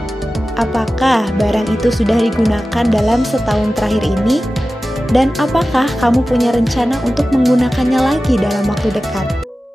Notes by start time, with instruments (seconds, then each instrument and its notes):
Already playing: tine electric piano D3 D4 A4 F#5, analog synth pad A3 D4 F#5, analog synth lead G4
0.09 synth arpeggio sound D5, closed hi-hat, mid tom
0.22 fingered electric bass D2, synth arpeggio sound D5, closed hi-hat
0.35 fingered electric bass D2, tine electric piano D3 D4 F#4 A4 F#5, synth arpeggio sound A3, analog synth lead A4, kick, closed hi-hat, mid tom
0.48 synth arpeggio sound F#4, closed hi-hat
0.61 fingered electric bass D2, synth arpeggio sound D4, tine electric piano D4 F#4 A4 F#5, closed hi-hat, mid tom
0.74 fingered electric bass D2, synth arpeggio sound D4, closed hi-hat, high tom
0.87 fingered electric bass E2, synth arpeggio sound E3, tine electric piano E3 B3 E4 G4 E5, analog synth pad B3 E4 G4, analog synth lead B4, kick, closed hi-hat, mid tom
1.01 synth arpeggio sound E2, fingered electric bass E2, closed hi-hat, mid tom
1.14 synth arpeggio sound E4, closed hi-hat, mid tom, high tom
1.27 fingered electric bass E2, tine electric piano E3 B3 E4 G4 E5, synth arpeggio sound E4, closed hi-hat, mid tom
1.40 fingered electric bass E2, synth arpeggio sound B2, kick, closed hi-hat, mid tom
1.53 synth arpeggio sound G3, closed hi-hat, mid tom
1.66 fingered electric bass E2, synth arpeggio sound E3, tine electric piano E3 B3 E4 G4 E5, closed hi-hat, mid tom
1.80 fingered electric bass B1, synth arpeggio sound E3, closed hi-hat, mid tom
1.93 fingered electric bass E2, synth arpeggio sound E3, kick, closed hi-hat, mid tom
2.00 mid tom
2.06 synth arpeggio sound E2, fingered electric bass E2, tine electric piano E3 B3 E4 G4 E5, closed hi-hat, mid tom
2.13 mid tom
2.19 synth arpeggio sound E4, closed hi-hat, mid tom
2.26 mid tom
2.32 fingered electric bass E2, synth arpeggio sound E4, closed hi-hat, mid tom
2.39 mid tom
2.45 fingered electric bass E2, synth arpeggio sound B2, tine electric piano E3 B3 E4 G4 E5, kick, closed hi-hat, mid tom
2.52 mid tom
2.59 synth arpeggio sound G3, closed hi-hat, mid tom
2.65 mid tom
2.72 fingered electric bass E2, synth arpeggio sound E3, tine electric piano B3 E4 G4 E5, closed hi-hat, mid tom
2.78 mid tom
2.85 fingered electric bass E2, synth arpeggio sound E3, closed hi-hat, mid tom
2.92 mid tom
2.98 fingered electric bass A1, tine electric piano A2 C4 E4 A4 E5, synth arpeggio sound A3, analog synth pad A3 C4 E4, analog synth lead E5, kick, closed hi-hat, crash, cabasa
3.11 fingered electric bass A1, synth arpeggio sound C4, closed hi-hat, cabasa
3.24 synth arpeggio sound A3, open hi-hat, high tom, cabasa
3.37 fingered electric bass A1, tine electric piano A2 C4 E4 A4 E5, synth arpeggio sound A3, closed hi-hat, cabasa
3.51 fingered electric bass A1, synth arpeggio sound E4, analog synth lead C5, kick, snare, closed hi-hat, cabasa
3.64 synth arpeggio sound A2, closed hi-hat, cabasa
3.77 fingered electric bass A1, tine electric piano A2 C4 E4 A4 E5, synth arpeggio sound C4, analog synth lead C5, open hi-hat, cabasa
3.90 fingered electric bass E2, synth arpeggio sound C4, closed hi-hat, cabasa
4.04 fingered electric bass A1, synth arpeggio sound A3, kick, closed hi-hat, cabasa
4.16 fingered electric bass A1, tine electric piano A2 C4 E4 A4 E5, synth arpeggio sound C4, closed hi-hat, high tom, cabasa
4.30 synth arpeggio sound A3, open hi-hat, cabasa
4.43 fingered electric bass A1, synth arpeggio sound A3, closed hi-hat, cabasa
4.56 fingered electric bass A1, tine electric piano A2 C4 E4 A4 E5, synth arpeggio sound E4, kick, snare, closed hi-hat, cabasa
4.69 synth arpeggio sound A2, closed hi-hat, cabasa
4.82 fingered electric bass A1, tine electric piano A2 C4 E4 A4 E5, synth arpeggio sound C4, analog synth lead D5, open hi-hat, cabasa
4.96 fingered electric bass A1, synth arpeggio sound C4, closed hi-hat, high tom, cabasa
5.09 fingered electric bass A1, tine electric piano A2 C4 E4 A4 E5, synth arpeggio sound A3, analog synth lead C5, kick, closed hi-hat, cabasa
5.22 fingered electric bass A1, synth arpeggio sound C4, closed hi-hat, cabasa
5.35 synth arpeggio sound A3, analog synth lead C5, open hi-hat, high tom, cabasa
5.48 fingered electric bass A1, tine electric piano A2 C4 E4 A4 E5, synth arpeggio sound A3, closed hi-hat, cabasa
5.61 fingered electric bass A1, synth arpeggio sound E4, kick, snare, closed hi-hat, cabasa
5.74 synth arpeggio sound A2, closed hi-hat, cabasa
5.88 fingered electric bass A1, tine electric piano A2 C4 E4 A4 E5, synth arpeggio sound C4, analog synth lead A4, snare, open hi-hat, cabasa
6.01 fingered electric bass E2, synth arpeggio sound C4, closed hi-hat, cabasa
6.14 fingered electric bass A1, synth arpeggio sound A3, analog synth lead A4, kick, closed hi-hat, cabasa
6.27 fingered electric bass A1, tine electric piano A2 C4 E4 A4 E5, synth arpeggio sound C4, closed hi-hat, high tom, cabasa
6.40 synth arpeggio sound A3, open hi-hat, cabasa
6.53 fingered electric bass A1, synth arpeggio sound A3, closed hi-hat, cabasa
6.66 fingered electric bass A1, tine electric piano A2 C4 E4 A4 E5, synth arpeggio sound E4, kick, snare, closed hi-hat, cabasa
6.80 synth arpeggio sound A2, closed hi-hat, cabasa
6.93 fingered electric bass A1, tine electric piano C4 E4 A4 E5, synth arpeggio sound C4, open hi-hat, cabasa
7.06 fingered electric bass A1, synth arpeggio sound C4, closed hi-hat, cabasa
7.19 fingered electric bass D2, tine electric piano D3 D4 F#4 A4 F#5, analog synth pad D4 F#4, synth arpeggio sound D4, analog synth lead E5, kick, closed hi-hat, cabasa
7.32 fingered electric bass D2, synth arpeggio sound F#4, closed hi-hat, cabasa
7.46 synth arpeggio sound D4, open hi-hat, high tom, cabasa
7.59 fingered electric bass D2, tine electric piano D3 D4 F#4 A4 F#5, synth arpeggio sound D4, closed hi-hat, cabasa
7.72 fingered electric bass D2, synth arpeggio sound A4, analog synth lead D5, kick, snare, closed hi-hat, cabasa
7.85 synth arpeggio sound D3, closed hi-hat, cabasa
7.98 fingered electric bass D2, tine electric piano D3 D4 F#4 A4 F#5, synth arpeggio sound F#4, analog synth lead D5, open hi-hat, cabasa
8.11 fingered electric bass A1, synth arpeggio sound F#4, closed hi-hat, cabasa
8.24 fingered electric bass D2, synth arpeggio sound D4, kick, closed hi-hat, cabasa
8.37 fingered electric bass D2, tine electric piano D3 D4 F#4 A4 F#5, synth arpeggio sound F#4, closed hi-hat, high tom, cabasa
8.51 synth arpeggio sound D4, open hi-hat, cabasa
8.64 fingered electric bass D2, synth arpeggio sound D4, closed hi-hat, cabasa
8.77 fingered electric bass D2, tine electric piano D3 D4 F#4 A4 F#5, synth arpeggio sound A4, kick, snare, closed hi-hat, cabasa
8.90 synth arpeggio sound D3, closed hi-hat, cabasa
9.03 fingered electric bass D2, tine electric piano D4 F#4 A4 F#5, synth arpeggio sound F#4, analog synth lead E5, open hi-hat, cabasa
9.17 fingered electric bass D2, synth arpeggio sound F#4, closed hi-hat, high tom, cabasa
9.30 fingered electric bass E2, synth arpeggio sound E3, tine electric piano E3 B3 E4 G4 E5, analog synth pad G3 B3 E4, kick, closed hi-hat, cabasa